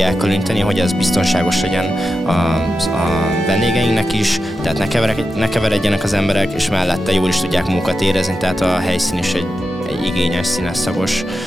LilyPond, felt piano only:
\new Staff \with { instrumentName = "Felt piano" } { \time 3/4 \key b \minor \tempo 4 = 79 fis,4 fis4 <d' fis'>4 | e,4 g4 <e' g'>4 | d,4 a4 <e' fis'>4 | fis,4 a4 <cis' fis'>4 |
fis,4 b4 <d' fis'>4 | }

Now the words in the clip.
elkülöníteni, hogy ez biztonságos legyen a, a vendégeinknek is, tehát ne, keverek, ne keveredjenek az emberek, és mellette jól is tudják munkat érezni, tehát a helyszín is egy, egy igényes, színes, szagos